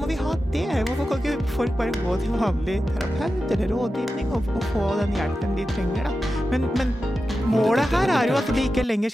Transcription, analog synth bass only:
0.06 0.16 G#1 medium
0.19 0.29 A#1 medium
0.33 0.62 D#2 loud
0.73 0.83 F2 loud
0.86 1.05 D#2 medium
1.40 1.59 C2 loud
1.94 2.22 A#1 medium
2.20 2.40 G1 medium
2.47 2.66 C2 loud
2.74 2.93 C2 loud
3.01 3.20 D#2 medium
3.54 3.74 C2 medium
4.21 4.31 A#1 medium
4.35 4.44 G#1 medium
4.48 4.58 A#1 medium
4.62 4.90 D#2 loud
5.02 5.11 F2 medium
5.15 5.34 D#2 medium
5.69 5.88 A#1 medium
6.22 6.51 G1 medium
6.49 6.68 D#2 medium
6.76 6.95 G#1 loud
7.02 7.22 G#1 medium
7.29 7.48 C2 medium
7.83 8.02 G#1 loud
8.50 8.59 G1 medium
8.63 8.73 G#1 medium
8.77 8.84 A#1 medium

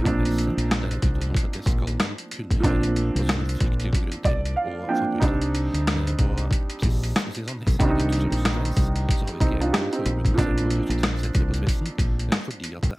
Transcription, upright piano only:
0.00 2.58 F3 medium
0.00 2.59 A#3 medium
0.00 0.05 C4 medium
0.00 5.20 D#4 medium
0.05 2.59 C4 medium
0.05 2.60 D4 medium
2.60 4.84 F3 medium
2.60 4.84 A#3 medium
2.60 4.85 C4 medium
2.64 4.86 D4 medium
4.25 4.55 D5 medium
4.56 4.87 F5 medium
4.88 5.21 F3 medium
4.88 5.21 A#3 soft
4.88 5.21 C4 soft
4.88 5.22 D4 medium
4.88 5.19 G5 medium
5.20 7.75 G3 medium
5.20 7.76 C4 medium
5.20 7.75 D#4 medium
5.24 7.77 D4 medium
7.79 10.01 D#3 medium
7.79 10.02 G3 medium
7.79 9.07 C4 medium
7.83 7.89 D4 medium
7.89 9.11 D#4 medium
9.40 9.59 C4 medium
9.40 9.59 D#4 medium
9.60 9.73 D4 medium
9.60 9.73 F4 medium
9.73 9.91 D#4 medium
9.73 9.91 G4 medium
9.92 10.23 C4 medium
9.92 10.23 D#4 medium
10.34 12.90 F3 medium
10.34 12.91 A#3 medium
10.34 12.91 C4 medium
10.38 12.91 D4 medium

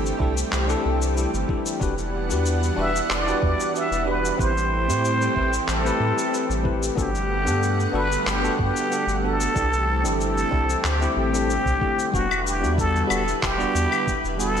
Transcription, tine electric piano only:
0.00 0.16 D4 medium
0.00 0.16 E4 medium
0.00 0.17 G4 medium
0.00 0.17 A4 medium
0.19 0.32 D4 medium
0.19 0.32 E4 medium
0.19 0.33 G4 medium
0.19 0.33 A4 loud
0.67 1.12 D4 medium
0.67 1.13 E4 medium
0.67 1.13 G4 medium
0.67 1.14 A4 loud
1.15 1.29 D4 medium
1.15 1.29 E4 medium
1.15 1.30 G4 medium
1.15 1.30 A4 medium
1.48 1.77 D4 medium
1.48 1.77 E4 medium
1.48 1.78 G4 medium
1.48 1.78 A4 medium
1.80 1.93 D4 medium
1.80 1.94 F#4 medium
1.80 1.94 G4 medium
1.80 1.95 B4 loud
2.29 2.74 D4 medium
2.29 2.75 F#4 medium
2.29 2.75 G4 medium
2.29 2.75 B4 medium
2.76 2.90 D4 medium
2.76 2.90 F#4 medium
2.76 2.91 G4 medium
2.76 2.91 B4 medium
3.26 3.71 D4 loud
3.26 3.71 F#4 medium
3.26 3.72 G4 medium
3.26 3.72 B4 loud
3.74 3.87 D4 medium
3.74 3.87 F#4 medium
3.74 3.88 G4 medium
3.74 3.89 B4 medium
4.05 4.35 D4 medium
4.05 4.35 F#4 medium
4.05 4.36 G4 medium
4.05 4.36 B4 medium
4.37 4.51 C4 medium
4.37 4.51 E4 medium
4.37 4.52 G4 medium
4.37 4.52 B4 loud
4.87 5.32 C4 medium
4.87 5.33 E4 medium
4.87 5.33 G4 medium
4.87 5.34 C5 medium
5.35 5.48 C4 medium
5.35 5.49 E4 medium
5.35 5.49 G4 medium
5.35 5.50 B4 loud
5.84 6.29 C4 medium
5.84 6.29 E4 medium
5.84 6.30 G4 medium
5.84 6.30 B4 loud
6.31 6.45 C4 medium
6.31 6.45 E4 medium
6.31 6.46 G4 medium
6.31 6.46 B4 medium
6.63 6.93 C4 medium
6.63 6.93 E4 medium
6.63 6.94 G4 medium
6.63 6.94 B4 medium
6.95 7.09 B3 medium
6.95 7.10 D4 medium
6.95 7.10 F#4 medium
6.95 7.10 A4 loud
7.45 7.90 B3 medium
7.45 7.90 D4 medium
7.45 7.91 A4 medium
7.45 7.91 F#5 medium
7.92 8.06 B3 medium
7.92 8.06 D4 medium
7.92 8.07 F#4 medium
7.92 8.07 A4 loud
8.42 8.87 B3 medium
8.42 8.87 D4 medium
8.42 8.88 F#4 medium
8.42 8.88 A4 loud
8.90 9.03 B3 medium
8.90 9.04 D4 medium
8.90 9.04 F#4 medium
8.90 9.05 A4 medium
9.23 9.52 B3 medium
9.23 9.52 D4 medium
9.23 9.53 F#4 medium
9.23 9.53 A4 medium
9.54 9.68 D4 medium
9.54 9.68 E4 medium
9.54 9.69 G4 medium
9.54 9.69 A4 loud
10.03 10.48 D4 medium
10.03 10.49 E4 medium
10.03 10.49 G4 medium
10.03 10.49 A4 medium
10.51 10.64 D4 medium
10.51 10.65 E4 medium
10.51 10.65 G4 medium
10.51 10.65 A4 loud
11.00 11.30 A3 medium
11.00 11.30 C4 medium
11.00 11.31 E4 medium
11.00 11.31 G4 loud
11.33 11.52 A3 medium
11.33 11.52 C4 medium
11.33 11.53 E4 medium
11.33 11.53 A4 medium
11.79 12.09 A3 medium
11.79 12.10 C4 medium
11.79 12.10 E4 medium
11.79 12.11 G4 medium
12.12 12.25 G3 medium
12.12 12.26 B3 medium
12.12 12.26 D4 medium
12.12 12.27 F#4 loud
12.60 13.06 G3 medium
12.60 13.06 B3 medium
12.60 13.07 D4 medium
12.60 13.07 F#4 medium
13.08 13.22 G3 loud
13.08 13.22 B3 medium
13.08 13.22 D4 medium
13.08 13.23 F#4 loud
13.57 13.87 G3 loud
13.57 13.88 B3 medium
13.57 13.88 D4 medium
13.57 13.89 F#4 loud
13.90 14.09 G3 medium
13.90 14.10 B3 medium
13.90 14.10 D4 medium
13.90 14.11 G4 medium
14.37 14.60 G3 medium
14.37 14.60 B3 medium
14.37 14.60 D4 medium
14.37 14.60 F#4 medium

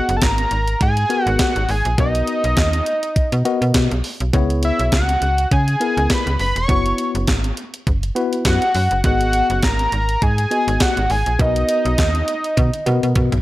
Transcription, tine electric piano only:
0.00 0.22 B3 medium
0.00 0.22 F#4 medium
0.00 0.22 G#4 medium
0.00 0.22 D#5 medium
1.10 1.56 B3 medium
1.10 1.56 F#4 medium
1.10 1.56 G#4 medium
1.10 1.56 A#4 medium
1.98 2.57 B3 medium
1.98 2.57 F#4 medium
1.98 2.58 A#4 medium
1.98 2.58 D#5 medium
3.45 3.91 B3 medium
3.45 3.91 F#4 medium
3.45 3.91 A#4 medium
3.45 3.92 D#5 loud
4.33 4.93 B3 medium
4.33 4.93 E4 medium
4.33 4.93 G#4 medium
4.33 4.93 C#5 loud
5.80 6.27 B3 medium
5.80 6.27 E4 medium
5.80 6.27 G#4 medium
5.80 6.27 A#4 medium
6.68 7.28 B3 medium
6.68 7.28 E4 medium
6.68 7.28 F#4 medium
6.68 7.28 C#5 medium
8.15 8.62 B3 medium
8.15 8.62 E4 medium
8.15 8.62 F#4 medium
8.15 8.62 B4 loud
9.04 9.63 B3 medium
9.04 9.63 F#4 medium
9.04 9.63 G#4 medium
9.04 9.64 D#5 medium
10.51 10.97 B3 medium
10.51 10.97 F#4 medium
10.51 10.97 G#4 medium
10.51 10.97 D#5 medium
11.39 11.98 B3 medium
11.39 11.98 F#4 medium
11.39 11.99 A#4 medium
11.39 11.99 D#5 medium
12.86 13.32 B3 medium
12.86 13.33 F#4 medium
12.86 13.33 A#4 medium
12.86 13.33 D#5 medium

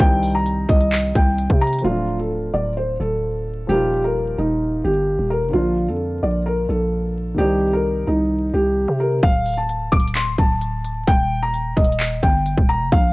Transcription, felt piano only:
0.00 0.32 G5 loud
0.35 0.67 A#5 medium
0.69 1.12 D#5 medium
1.16 1.59 G5 medium
1.61 1.80 A#5 medium
1.85 2.17 F4 loud
2.19 2.52 A4 medium
2.54 2.72 D5 medium
2.77 2.95 C5 medium
3.00 3.65 A4 medium
3.69 4.02 G4 loud
4.04 4.37 A#4 medium
4.38 4.82 D#4 medium
4.84 5.28 G4 medium
5.30 5.49 A#4 medium
5.53 5.86 F4 medium
5.88 6.21 A4 medium
6.23 6.41 D5 medium
6.46 6.64 A#4 medium
6.69 7.34 A4 medium
7.38 7.71 G4 loud
7.73 8.06 A#4 medium
8.07 8.51 D#4 medium
8.54 8.97 G4 medium
9.00 9.18 A#4 medium
9.23 9.56 F5 loud
9.57 9.90 A5 medium
9.92 10.10 D6 medium
10.15 10.34 C6 medium
10.39 11.04 A5 medium
11.07 11.40 G5 loud
11.43 11.75 A#5 medium
11.76 12.20 D#5 medium
12.23 12.66 G5 medium
12.69 12.88 A#5 medium
12.92 13.12 F5 loud

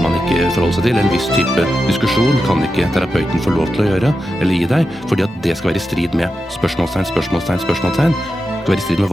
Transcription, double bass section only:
0.00 0.18 F1 medium
0.23 0.54 F1 medium
0.57 0.89 F1 medium
0.92 1.24 C2 medium
1.28 1.60 C2 medium
1.64 1.96 C2 medium
2.00 2.32 C2 medium
2.36 2.68 C2 medium
2.73 3.05 C2 medium
3.09 3.80 B1 medium
3.83 4.23 C2 medium
4.23 5.00 G1 soft
5.01 5.09 G1 soft
5.39 6.45 C2 soft
6.49 7.57 B1 soft
7.57 7.93 C2 medium
7.93 8.30 B1 medium
8.29 8.67 A1 medium
8.67 9.08 G1 soft

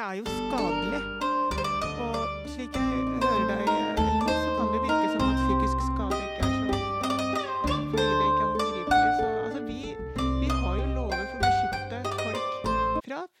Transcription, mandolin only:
0.26 0.57 A4 medium
0.58 0.69 A4 medium
0.69 1.21 A#4 medium
1.21 1.50 C5 medium
1.51 1.57 D5 medium
1.58 1.64 C5 medium
1.64 1.81 D5 medium
1.81 2.14 D#5 medium
2.14 2.71 D5 medium
2.74 3.21 D5 medium
3.21 3.66 C5 medium
3.67 3.97 A#4 medium
3.97 4.20 A4 medium
4.21 4.27 D5 medium
4.28 4.89 C5 medium
4.89 5.19 A#4 medium
5.20 6.11 C5 medium
6.11 6.41 D#5 medium
6.43 6.72 D#5 medium
6.73 7.03 D5 medium
7.03 7.10 D#5 medium
7.10 7.17 D5 medium
7.19 7.35 D#5 medium
7.35 7.66 C5 medium
7.67 7.75 D5 medium
7.97 8.59 C5 medium
8.59 8.91 D5 medium
8.91 9.49 F#5 medium
10.18 10.49 D5 medium
10.50 11.13 D#5 medium
11.12 11.42 G5 medium
11.43 11.72 F#5 medium
11.73 11.81 G5 medium
12.05 12.11 D#5 medium
12.12 12.18 D5 medium
12.18 12.34 D#5 medium
12.35 12.65 D5 medium
12.66 13.01 C5 medium

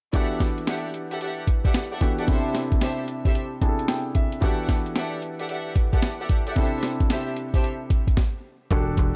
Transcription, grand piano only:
0.13 1.97 E3 medium
0.13 1.97 B3 medium
0.13 1.97 D4 medium
0.13 1.98 F#4 medium
0.13 1.98 G4 medium
0.13 1.98 A4 medium
2.01 2.28 E3 medium
2.01 2.28 B3 medium
2.01 2.26 D4 medium
2.01 2.28 F#4 medium
2.01 2.27 G4 medium
2.01 2.28 A4 medium
2.27 3.58 C3 medium
2.27 3.59 D4 medium
2.27 3.59 E4 medium
2.27 3.59 G4 medium
2.27 3.60 A4 medium
3.61 4.42 C3 medium
3.61 4.41 D4 medium
3.61 4.42 E4 soft
3.61 4.42 G4 medium
3.61 3.70 G#4 soft
3.61 3.87 A5 medium
3.69 4.42 A4 medium
3.89 4.14 G5 medium
4.16 4.40 E5 medium
4.41 6.52 E3 medium
4.41 6.52 B3 medium
4.41 6.52 D4 medium
4.41 6.53 F#4 medium
4.41 6.53 G4 medium
4.41 6.53 A4 medium
6.55 8.13 C3 medium
6.55 8.14 D4 medium
6.55 8.14 E4 medium
6.55 8.14 G4 medium
6.55 8.15 A4 medium
8.71 9.16 D4 medium
8.71 9.16 F#4 medium
8.71 9.16 G4 medium
8.71 9.16 A4 medium

